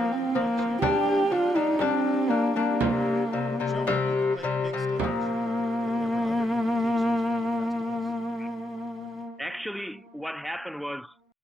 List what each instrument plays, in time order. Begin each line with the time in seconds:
Already playing: lute F3 C4, horsehead fiddle A#3
0.12 horsehead fiddle C4
0.35 lute F3 C4, horsehead fiddle A#3, frame drum
0.58 lute F3 C4
0.82 lute G3 D4, horsehead fiddle G4, frame drum
1.31 lute G3 D4, horsehead fiddle F4
1.55 lute G3 D4, horsehead fiddle D#4
1.79 lute G3 D4, horsehead fiddle C4, frame drum
2.29 lute G3 D4, horsehead fiddle A#3
2.56 lute G3 D4, horsehead fiddle A#3
2.81 lute C3 G3, frame drum
3.33 lute C3 G3, frame drum
3.60 lute C3 G3
3.87 lute C3 G3, frame drum
4.42 lute C3 G3, frame drum
4.73 lute C3 G3
4.99 lute A#2, horsehead fiddle A#3, frame drum
5.04 lute F3